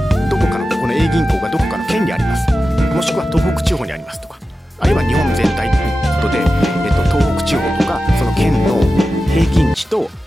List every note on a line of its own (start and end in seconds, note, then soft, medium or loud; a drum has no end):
0.00 0.13 D#3 medium
0.00 0.12 C4 medium
0.00 0.13 D4 medium
0.00 0.13 F#4 medium
0.00 0.17 D#5 medium
0.10 0.50 G1 medium
0.10 0.34 G3 medium
0.10 0.34 A#3 medium
0.10 0.35 F4 soft
0.10 0.35 A4 medium
0.10 kick loud
0.10 closed hi-hat medium
0.10 low conga medium
0.15 0.61 G5 loud
0.26 muted conga soft
0.26 high conga medium
0.40 1.35 G3 medium
0.40 0.60 A#3 medium
0.40 1.36 A#3 medium
0.40 0.60 F4 medium
0.40 1.36 F4 medium
0.40 0.61 A4 medium
0.40 0.48 A4 medium
0.40 kick medium
0.40 closed hi-hat medium
0.40 high conga medium
0.49 1.40 A#4 medium
0.55 muted fingered electric bass stroke soft
0.60 1.06 A5 loud
0.70 muted clean electric guitar stroke soft
0.70 cross-stick loud
0.70 closed hi-hat medium
0.70 muted conga soft
0.84 muted fingered electric bass stroke soft
0.84 muted clean electric guitar stroke soft
0.84 muted conga soft
0.99 1.26 A1 medium
0.99 1.19 A#3 medium
0.99 1.15 F4 medium
0.99 1.14 A4 medium
0.99 kick medium
0.99 closed hi-hat medium
0.99 high conga medium
0.99 low conga medium
1.05 1.64 G5 loud
1.15 muted clean electric guitar stroke soft
1.29 kick medium
1.29 closed hi-hat medium
1.29 muted conga soft
1.44 muted clean electric guitar stroke soft
1.44 muted conga soft
1.59 1.79 A#3 medium
1.59 1.74 F4 medium
1.59 1.73 A4 medium
1.59 kick medium
1.59 closed hi-hat medium
1.59 high conga medium
1.63 2.23 A5 medium
1.74 muted clean electric guitar stroke soft
1.88 2.09 A#3 medium
1.88 2.04 F4 medium
1.88 2.03 A4 medium
1.88 cross-stick loud
1.88 closed hi-hat medium
1.88 muted conga soft
1.88 high conga medium
2.04 muted clean electric guitar stroke soft
2.04 high conga medium
2.18 2.44 A#1 medium
2.18 2.34 A#3 medium
2.18 2.34 F4 medium
2.18 2.32 A4 medium
2.18 2.52 G5 medium
2.18 closed hi-hat medium
2.18 low conga medium
2.34 muted clean electric guitar stroke soft
2.34 cross-stick soft
2.48 2.86 C2 loud
2.48 2.71 E3 medium
2.48 2.72 A#3 medium
2.48 2.72 D4 soft
2.48 2.73 A4 medium
2.48 4.27 E5 medium
2.48 kick medium
2.48 closed hi-hat medium
2.48 muted conga soft
2.48 low conga medium
2.64 muted conga soft
2.64 high conga medium
2.77 2.83 D3 soft
2.77 3.66 A#3 medium
2.77 2.98 A#3 medium
2.77 3.66 D4 medium
2.77 2.98 E4 medium
2.77 2.98 A4 medium
2.77 3.67 A#4 medium
2.77 kick medium
2.77 closed hi-hat medium
2.77 high conga medium
2.84 3.69 E3 medium
2.92 muted fingered electric bass stroke soft
3.08 muted clean electric guitar stroke soft
3.08 cross-stick loud
3.08 closed hi-hat loud
3.08 muted conga soft
3.22 muted clean electric guitar stroke soft
3.22 muted fingered electric bass stroke soft
3.22 muted conga soft
3.36 3.62 D2 medium
3.36 3.56 A#3 medium
3.36 3.52 E4 medium
3.36 3.51 A4 medium
3.36 kick medium
3.36 closed hi-hat medium
3.36 high conga medium
3.36 low conga medium
3.52 muted clean electric guitar stroke soft
3.67 kick loud
3.67 crash medium
4.82 5.73 F1 medium
4.82 5.78 F3 medium
4.82 5.79 C4 medium
4.82 5.79 D4 medium
4.82 4.91 G4 medium
4.82 7.17 C5 medium
4.82 5.28 A5 loud
4.82 7.17 C6 medium
4.82 kick loud
4.82 closed hi-hat medium
4.82 muted conga soft
4.82 low conga medium
4.92 5.83 A4 medium
4.98 closed hi-hat soft
5.14 5.33 F4 medium
5.14 5.34 A4 medium
5.14 5.34 D5 medium
5.14 closed hi-hat medium
5.14 high conga medium
5.28 5.40 G5 loud
5.28 closed hi-hat soft
5.44 6.07 G5 loud
5.44 muted clean electric guitar stroke soft
5.44 snare loud
5.44 muted conga soft
5.58 muted clean electric guitar stroke medium
5.58 muted conga soft
5.73 5.99 C2 medium
5.73 5.93 F4 medium
5.73 5.89 A4 medium
5.73 5.89 D5 medium
5.73 kick medium
5.73 closed hi-hat medium
5.73 high conga medium
5.73 low conga medium
5.88 closed hi-hat medium
6.03 6.28 D2 medium
6.03 7.24 F5 loud
6.03 muted clean electric guitar stroke soft
6.03 snare soft
6.03 closed hi-hat medium
6.18 6.32 F4 medium
6.18 6.32 A4 medium
6.18 6.33 D5 medium
6.18 muted conga soft
6.31 7.02 F3 medium
6.31 7.03 C4 medium
6.31 7.03 D4 medium
6.31 7.03 A4 medium
6.31 muted clean electric guitar stroke soft
6.31 closed hi-hat medium
6.31 high conga medium
6.46 6.59 G1 medium
6.46 muted clean electric guitar stroke soft
6.46 kick loud
6.46 closed hi-hat soft
6.60 6.81 F4 medium
6.60 6.78 A4 medium
6.60 6.77 D5 medium
6.60 snare loud
6.60 muted conga soft
6.60 high conga medium
6.75 muted clean electric guitar stroke soft
6.75 closed hi-hat soft
6.75 muted conga soft
6.75 high conga medium
6.91 7.21 F1 medium
6.91 7.07 F4 medium
6.91 7.07 A4 medium
6.91 7.06 D5 medium
6.91 kick medium
6.91 closed hi-hat medium
7.05 muted clean electric guitar stroke soft
7.05 kick medium
7.05 snare soft
7.05 closed hi-hat medium
7.19 8.05 E1 medium
7.19 8.15 G3 medium
7.19 8.15 D4 medium
7.19 8.15 E4 medium
7.19 8.36 A#4 medium
7.19 8.16 A#4 medium
7.19 7.51 E5 loud
7.19 8.36 A#5 medium
7.19 kick loud
7.19 closed hi-hat medium
7.19 muted conga soft
7.19 low conga medium
7.35 muted conga soft
7.50 7.70 E4 medium
7.50 7.70 G4 medium
7.50 7.71 D5 medium
7.50 8.65 G5 medium
7.50 closed hi-hat medium
7.50 high conga medium
7.65 closed hi-hat soft
7.79 muted clean electric guitar stroke soft
7.79 snare loud
7.79 muted conga soft
7.94 muted clean electric guitar stroke soft
7.94 closed hi-hat soft
7.94 muted conga soft
8.07 8.35 A#1 medium
8.07 8.28 E4 medium
8.07 8.23 G4 medium
8.07 8.22 D5 medium
8.07 kick medium
8.07 open hi-hat soft
8.07 high conga medium
8.07 low conga medium
8.23 muted clean electric guitar stroke soft
8.23 closed hi-hat soft
8.36 8.64 A1 medium
8.36 8.61 G3 medium
8.36 8.61 C#4 medium
8.36 8.62 E4 medium
8.36 9.54 A4 medium
8.36 8.63 A4 loud
8.36 9.54 A5 medium
8.36 muted clean electric guitar stroke soft
8.36 snare soft
8.36 closed hi-hat medium
8.53 8.67 E4 medium
8.53 8.68 G4 medium
8.53 8.68 C#5 medium
8.53 closed hi-hat soft
8.53 muted conga soft
8.66 9.38 G3 medium
8.66 8.74 C4 medium
8.66 9.39 E4 medium
8.66 9.39 A4 medium
8.66 muted clean electric guitar stroke soft
8.66 closed hi-hat medium
8.66 high conga medium
8.73 9.41 C#4 medium
8.82 8.95 E1 medium
8.82 muted clean electric guitar stroke soft
8.82 kick medium
8.82 closed hi-hat soft
8.96 9.17 E4 medium
8.96 9.12 G4 medium
8.96 9.11 C#5 medium
8.96 snare loud
8.96 muted conga soft
8.96 high conga medium
9.11 muted clean electric guitar stroke soft
9.11 high conga medium
9.26 9.52 C#2 medium
9.26 9.42 E4 medium
9.26 9.41 G4 medium
9.26 9.40 C#5 medium
9.26 closed hi-hat medium
9.41 kick medium
9.41 snare soft
9.41 closed hi-hat medium
9.54 9.74 D2 loud
9.54 9.74 F3 medium
9.54 9.74 C4 medium
9.54 9.74 D4 medium
9.54 9.74 A4 medium
9.54 9.74 C5 medium
9.54 9.74 A5 loud
9.54 9.74 C6 medium
9.54 kick loud
9.54 closed hi-hat medium
9.54 muted conga soft
9.54 low conga medium
9.70 closed hi-hat soft
9.70 muted conga soft